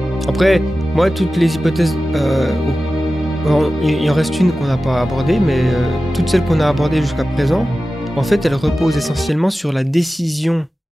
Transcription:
0.00 0.76 C2 soft
0.00 0.76 G3 soft
0.00 0.76 D#4 soft
0.00 0.79 D#4 soft
0.00 0.76 G4 soft
0.00 0.76 C5 soft
0.79 4.69 D#2 soft
0.79 4.70 D#2 soft
0.79 4.57 G3 soft
0.79 4.57 D#4 medium
0.79 4.70 D#4 soft
0.79 4.70 G4 soft
0.79 4.70 A#4 soft
4.73 6.66 F1 medium
4.73 6.66 F2 medium
4.73 6.67 G#3 medium
4.73 7.69 C4 soft
4.73 6.66 F4 medium
4.73 6.67 F4 soft
4.73 6.70 G#4 soft
6.70 7.67 C2 soft
6.70 7.67 C3 soft
6.70 7.65 G3 soft
6.70 7.65 D#4 soft
6.70 7.68 D#4 soft
6.70 7.66 G4 soft
7.68 8.47 A#1 soft
7.68 8.47 A#2 soft
7.68 8.39 F3 soft
7.68 8.46 D4 soft
7.68 8.39 D4 soft
7.68 8.47 F4 soft
7.68 8.47 A#4 soft
8.67 8.72 D#2 soft
8.67 9.29 D#3 medium
8.67 8.84 G3 soft
8.67 8.72 A#3 soft
8.67 8.84 D#4 soft
8.67 8.73 G4 soft
8.67 8.72 A#4 medium
8.67 9.13 D#5 medium
8.67 8.72 D#5 soft
8.67 taiko soft
8.80 8.85 D#2 soft
8.80 8.85 A#3 soft
8.80 8.85 G4 soft
8.80 8.85 A#4 soft
8.80 8.85 D#5 soft
8.92 8.96 D#2 soft
8.92 8.97 D#2 soft
8.92 8.97 A#3 soft
8.92 8.97 G4 soft
8.92 8.97 A#4 soft
8.92 8.98 D#5 soft
9.04 9.09 D#2 soft
9.04 9.09 A#3 soft
9.04 9.09 G4 soft
9.04 9.09 A#4 soft
9.04 9.09 D#5 soft
9.16 9.21 D#2 medium
9.16 9.22 D#2 medium
9.16 9.22 A#3 soft
9.16 9.22 G4 medium
9.16 9.21 A#4 soft
9.16 9.21 D#5 soft
9.16 9.29 G5 medium

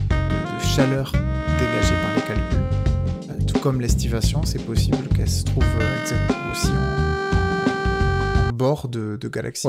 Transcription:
0.10 0.35 F1 loud
0.10 8.50 D#3 medium
0.10 8.50 G3 medium
0.10 8.50 A3 medium
0.10 8.50 C4 medium
0.10 0.29 D#4 medium
0.10 kick loud
0.10 closed hi-hat medium
0.10 muted conga soft
0.10 low conga medium
0.30 0.46 D#4 medium
0.30 snare soft
0.30 muted conga soft
0.30 high conga medium
0.45 0.78 F4 medium
0.45 closed hi-hat medium
0.64 0.75 G1 medium
0.64 closed hi-hat medium
0.64 high conga medium
0.78 0.94 D#4 medium
0.78 snare loud
0.78 closed hi-hat loud
0.98 muted fingered electric bass stroke soft
0.98 closed hi-hat soft
0.98 muted conga soft
1.13 1.39 C2 medium
1.13 2.55 D#4 loud
1.13 kick medium
1.13 closed hi-hat medium
1.13 high conga medium
1.13 low conga medium
1.34 closed hi-hat soft
1.47 1.62 D#2 medium
1.47 closed hi-hat medium
1.68 muted conga soft
1.82 1.97 F2 medium
1.82 kick loud
1.82 snare soft
1.82 closed hi-hat medium
1.82 high conga soft
2.02 closed hi-hat medium
2.02 high conga medium
2.17 snare loud
2.17 closed hi-hat medium
2.36 kick medium
2.36 high conga medium
2.50 2.66 F1 medium
2.50 3.22 C4 medium
2.50 kick medium
2.50 closed hi-hat medium
2.50 low conga medium
2.70 2.81 G1 medium
2.70 snare soft
2.70 closed hi-hat soft
2.86 3.11 F1 loud
2.86 kick loud
2.86 closed hi-hat medium
2.86 low conga medium
3.06 snare soft
3.06 high conga medium
3.22 closed hi-hat medium
3.39 3.50 G1 medium
3.39 closed hi-hat soft
3.39 high conga medium
3.54 snare loud
3.54 closed hi-hat medium
3.54 muted conga soft
3.73 muted fingered electric bass stroke medium
3.73 closed hi-hat soft
3.89 4.14 C2 medium
3.89 kick medium
3.89 open hi-hat soft
3.89 high conga medium
3.89 low conga medium
4.09 closed hi-hat medium
4.23 4.48 A1 medium
4.23 kick medium
4.23 closed hi-hat medium
4.43 kick medium
4.43 closed hi-hat soft
4.58 snare soft
4.58 closed hi-hat medium
4.58 high conga medium
4.76 4.88 G1 medium
4.76 kick medium
4.76 closed hi-hat medium
4.76 high conga medium
4.93 snare loud
4.93 closed hi-hat medium
5.11 5.22 G1 loud
5.11 kick loud
5.11 closed hi-hat soft
5.11 muted conga soft
5.11 high conga medium
5.26 5.40 F1 loud
5.26 closed hi-hat medium
5.26 low conga medium
5.45 5.56 G1 medium
5.45 snare soft
5.45 closed hi-hat soft
5.61 5.86 F1 loud
5.61 5.79 D#4 medium
5.61 kick loud
5.61 closed hi-hat medium
5.61 muted conga soft
5.61 low conga medium
5.80 6.31 D#4 loud
5.80 snare soft
5.80 high conga medium
5.96 closed hi-hat medium
6.13 6.25 G1 medium
6.13 closed hi-hat soft
6.13 high conga medium
6.28 6.66 F4 loud
6.28 snare loud
6.28 closed hi-hat medium
6.28 muted conga soft
6.49 muted fingered electric bass stroke medium
6.63 6.88 C2 medium
6.63 8.50 G4 loud
6.63 kick medium
6.63 snare soft
6.63 open hi-hat soft
6.63 high conga medium
6.63 low conga medium
6.83 closed hi-hat medium
6.97 7.12 D#2 loud
6.97 closed hi-hat medium
7.17 closed hi-hat soft
7.31 7.46 F2 loud
7.31 kick loud
7.31 snare soft
7.31 closed hi-hat medium
7.31 high conga soft
7.51 closed hi-hat medium
7.51 high conga medium
7.66 snare loud
7.66 closed hi-hat medium
7.85 kick medium
7.85 closed hi-hat soft
7.85 muted conga soft
7.85 high conga medium
7.99 8.20 F1 loud
7.99 kick medium
7.99 closed hi-hat medium
7.99 low conga medium
8.20 8.31 G1 loud
8.20 snare soft
8.20 closed hi-hat soft
8.34 8.50 F1 loud
8.34 kick medium
8.34 closed hi-hat medium
8.34 muted conga soft
8.34 low conga medium

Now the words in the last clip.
de, chaleur dégagée par les calculs, tout comme l'estivation, c'est possible qu'elle se trouve euh, aussi en, en, en bord de, de galaxies.